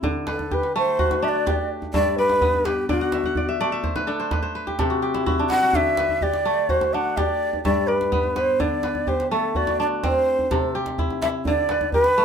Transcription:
Already playing: kora C4 E4 A4
0.03 kora D3, djembe bass
0.27 shakuhachi A4, kora B4, djembe slap
0.39 djembe tone
0.51 kora G4, shakuhachi B4, djembe slap, djembe bass
0.63 djembe slap
0.76 kora A3, shakuhachi C5
0.99 kora F#4, djembe slap, djembe bass
1.11 djembe slap, djembe tone
1.22 kora D4, shakuhachi E5
1.28 shakuhachi D5
1.46 kora G4, djembe slap, djembe bass
1.82 djembe tone
1.94 kora G2 E5, shakuhachi D5, djembe slap, djembe bass
2.18 shakuhachi B4, kora D5
2.30 djembe slap
2.41 kora B3, djembe slap, djembe bass
2.54 djembe tone
2.65 shakuhachi G4, kora B4, djembe slap
2.89 kora D3 D5, shakuhachi F#4, djembe bass
3.01 kora F#5
3.12 kora E5, djembe slap
3.24 kora F#5, djembe slap, djembe tone
3.35 kora D5, djembe bass
3.49 kora E5
3.59 kora A3 D5, djembe slap
3.72 kora E5, djembe slap
3.84 kora C5, djembe slap, djembe bass
3.96 kora B4, djembe slap, djembe tone
4.07 kora D4 A4
4.20 kora C5
4.31 kora B4, djembe slap, djembe bass
4.43 kora C5
4.55 kora B4
4.67 kora G4, djembe slap, djembe tone
4.79 kora C3 A4, djembe slap, djembe bass
4.90 kora F#4
5.02 kora G4
5.14 kora E4, djembe slap
5.26 kora E4 F#4, djembe bass
5.38 kora D4, djembe tone
5.50 kora E4, shakuhachi F#5, djembe slap
5.63 kora F#4
5.73 kora D3, shakuhachi E5, djembe bass
5.97 kora B4, djembe slap
6.09 djembe tone
6.21 kora G4, shakuhachi D5, djembe slap, djembe bass
6.33 djembe slap
6.45 kora A3
6.69 kora F#4, shakuhachi C5, djembe slap, djembe bass
6.81 djembe slap, djembe tone
6.94 kora D4, shakuhachi F#5
7.17 kora G4, shakuhachi D5, djembe slap, djembe bass
7.53 djembe tone
7.64 kora G2 E5, shakuhachi D5, djembe slap, djembe bass
7.87 shakuhachi B4, kora D5
8.01 djembe slap
8.12 kora B3, djembe slap, djembe bass
8.23 djembe tone
8.36 kora B4, shakuhachi C5, djembe slap
8.60 kora D3, shakuhachi D5, djembe bass
8.83 kora B4, djembe slap
8.95 djembe tone
9.07 kora G4, shakuhachi C5, djembe slap, djembe bass
9.20 djembe slap
9.31 kora A3, shakuhachi A4
9.55 kora F#4, shakuhachi D5, djembe slap, djembe bass
9.67 djembe slap, djembe tone
9.80 kora D4, shakuhachi D5
10.03 kora C4, shakuhachi C5, djembe slap, djembe bass
10.39 djembe tone
10.51 kora C3 A4, djembe slap, djembe bass
10.75 kora G4
10.86 djembe slap
10.98 kora E4, djembe slap, djembe bass
11.10 djembe tone
11.22 kora E4, shakuhachi E5, djembe slap
11.45 kora D3, shakuhachi D5, djembe bass
11.69 kora B4, djembe slap
11.81 djembe tone
11.92 kora G4, shakuhachi B4, djembe slap, djembe bass
12.04 djembe slap
12.18 kora A3

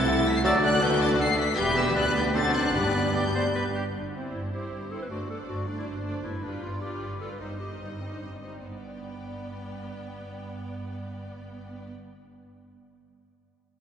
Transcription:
Already playing: double bass section C2, cello section C3, viola section A3 E4, french horn section A3 E4, violin section E4 A4 A6
0.08 clarinet E5
0.27 violin section B6
0.37 violin section C7
0.45 cello section D2, double bass section D2, timpani D3, bassoon F#3, viola section D4, violin section F#4 D5 A6, french horn section F#4, oboe A4, clarinet D5, flute D5
0.65 violin section F#6
0.83 clarinet B4, violin section G6
1.01 violin section A6
1.19 clarinet A4, violin section C7
1.39 violin section B6
1.50 violin section C7
1.58 double bass section E1, cello section E2, bassoon G3, viola section B3 G4, french horn section B3 G4, clarinet G4, violin section G4 B4 G6, oboe B4, flute E5
1.78 violin section E6
1.96 cello section D2, double bass section D2, bassoon G3, french horn section B3 G4, viola section D4, oboe B4, clarinet B4, violin section D5 F#6, flute D5
2.17 violin section G6
2.35 bassoon F#3, viola section C4, french horn section C4 F#4, violin section F#4 A6, clarinet A4, oboe C5, flute D5
2.56 violin section F#6
2.75 double bass section G1, timpani G2, cello section G2, bassoon G3, viola section B3, french horn section B3 G4, violin section G4 F#6, clarinet B4, oboe B4, flute D5
3.15 bassoon G3, french horn section B3 G4, oboe D5, flute D5, violin section G6
3.35 oboe C5
3.55 oboe B4
3.76 oboe G4
3.96 double bass section G1, cello section G2, clarinet D4
4.15 clarinet C4, viola section C4 E4, violin section C5
4.34 double bass section G1, cello section G2, clarinet E4, violin section C5
4.53 viola section C4 E4, clarinet G4, violin section C5
4.73 double bass section G1, cello section G2
4.92 viola section C4 E4, clarinet A4, violin section C5
5.02 clarinet B4
5.11 double bass section G1, cello section G2, viola section A3 D4, clarinet F#4, violin section C5 D5
5.30 viola section A3 D4, clarinet A4, violin section C5 D5
5.48 double bass section G1, cello section G2, clarinet F#4, violin section D5
5.67 viola section A3 D4, clarinet D4, violin section C5 D5
5.78 clarinet E4
5.85 double bass section G1, cello section G2, clarinet D4, violin section C5
6.05 viola section A3 D4, violin section C5 D5
6.23 double bass section G1, cello section G2, clarinet E4, violin section B4
6.42 viola section G3 F4, clarinet D4, violin section B4 D5
6.61 double bass section G1, cello section G2, clarinet F4, violin section D5
6.81 viola section G3 F4, clarinet G4, violin section B4 D5
7.01 double bass section G1, cello section G2, violin section B4
7.20 viola section G3 F4, clarinet A4, violin section B4 D5
7.31 clarinet B4
7.39 double bass section G1, cello section G2, viola section G3 D#4, clarinet D#4, violin section C5 D#5
7.59 viola section G3 D#4, clarinet G4, violin section C5 D#5
7.80 double bass section G1, cello section G2, clarinet D#4, violin section D#5
8.00 viola section G3 D#4, clarinet C4, violin section C5 D#5
8.13 clarinet D4
8.22 double bass section G1, cello section G2, clarinet C4, violin section D#5
8.43 viola section G3 D#4, violin section C5 D#5
8.65 double bass section G1, cello section G2, clarinet G3, viola section B3, violin section D5 G5

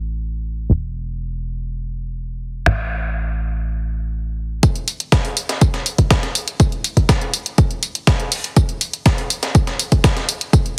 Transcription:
Already playing: analog synth bass A1
0.70 analog synth bass E1
2.66 analog synth bass A1, finger snap
4.63 analog synth bass E1, kick, closed hi-hat, tambourine
4.76 closed hi-hat
4.88 open hi-hat, tambourine
5.00 closed hi-hat
5.12 kick, snare, closed hi-hat, tambourine
5.25 closed hi-hat
5.37 open hi-hat, tambourine
5.49 snare, closed hi-hat
5.61 kick, closed hi-hat, tambourine
5.74 snare, closed hi-hat
5.86 open hi-hat, tambourine
5.98 kick, closed hi-hat
6.11 kick, snare, closed hi-hat, tambourine
6.23 snare, closed hi-hat
6.35 open hi-hat, tambourine
6.48 closed hi-hat
6.60 analog synth bass A1, kick, closed hi-hat, tambourine
6.72 closed hi-hat
6.84 open hi-hat, tambourine
6.97 kick, closed hi-hat
7.09 kick, snare, closed hi-hat, tambourine
7.21 closed hi-hat
7.34 open hi-hat, tambourine
7.46 closed hi-hat
7.58 kick, closed hi-hat, tambourine
7.71 closed hi-hat
7.83 open hi-hat, tambourine
7.95 closed hi-hat
8.07 kick, snare, closed hi-hat, tambourine
8.20 closed hi-hat
8.32 open hi-hat
8.44 closed hi-hat
8.56 analog synth bass E1, kick, closed hi-hat, tambourine
8.69 closed hi-hat
8.81 open hi-hat, tambourine
8.93 closed hi-hat
9.06 kick, snare, closed hi-hat, tambourine
9.18 closed hi-hat
9.30 open hi-hat, tambourine
9.43 snare, closed hi-hat
9.55 kick, closed hi-hat, tambourine
9.67 snare, closed hi-hat
9.79 open hi-hat, tambourine
9.92 kick, closed hi-hat
10.04 kick, snare, closed hi-hat, tambourine
10.17 snare, closed hi-hat
10.29 open hi-hat, tambourine
10.41 closed hi-hat
10.53 analog synth bass A1, kick, closed hi-hat, tambourine
10.66 closed hi-hat

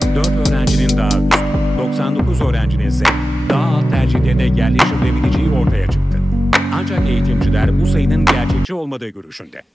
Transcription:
Already playing: tine electric piano D3 G3 B3 D4 D5
0.02 808-style bass G1, tine electric piano B3, closed hi-hat
0.24 tine electric piano G3, closed hi-hat
0.45 808-style bass G1, tine electric piano D3, closed hi-hat
0.67 808-style bass G1, tine electric piano G3, open hi-hat
0.89 tine electric piano B3, closed hi-hat
1.11 tine electric piano D4, closed hi-hat
1.32 tine electric piano D5, clap, closed hi-hat
1.54 808-style bass G1
1.76 tine electric piano B3
1.98 tine electric piano G3
2.19 808-style bass B1, tine electric piano B2
2.41 808-style bass B1, tine electric piano D3
2.63 tine electric piano F#3
2.85 tine electric piano B3
3.06 tine electric piano D4, clap
3.50 808-style bass B2, tine electric piano F#3
3.72 tine electric piano D3
3.93 808-style bass B1, tine electric piano B2
4.15 808-style bass B1, tine electric piano D3
4.37 tine electric piano F#3
4.59 tine electric piano B3
4.80 808-style bass F#3, tine electric piano D4, clap
4.91 808-style bass B1
5.02 808-style bass B1
5.24 808-style bass B1, tine electric piano F#3
5.34 808-style bass B1
5.45 tine electric piano D3
5.67 808-style bass F#1, tine electric piano F#2
5.89 808-style bass F#1, tine electric piano C#3
6.11 tine electric piano F#3
6.32 tine electric piano A#3
6.54 tine electric piano C#4, clap
6.97 808-style bass F#1, tine electric piano F#3
7.20 tine electric piano C#3
7.41 808-style bass F#1, tine electric piano F#2
7.63 808-style bass F#1, tine electric piano C#3
7.84 tine electric piano F#3
8.06 tine electric piano A#3
8.28 tine electric piano C#4, clap
8.50 808-style bass F#1

